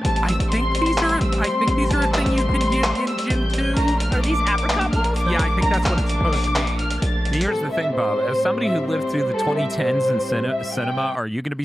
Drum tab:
HH |x--x--x--x--x-----x--x--x--x--x--x--x-----x-----|x--x--x--x--x-----x--x--x--x--x--x--x-----x-----|x--x--x--x--x-----x--x--x--x--x--x--x-----x-----|x--x--x--x--x-----o--x--x--x--x--x--x-----x-x-x-|
CP |------------------------x-----------------------|------x-----------------x-----------------------|------------------------x-----------------------|------x-----------------x-----------------------|

HH |------------------------------------------------|------------------------------------------------|
CP |------------------------------------------------|------------------------------------------------|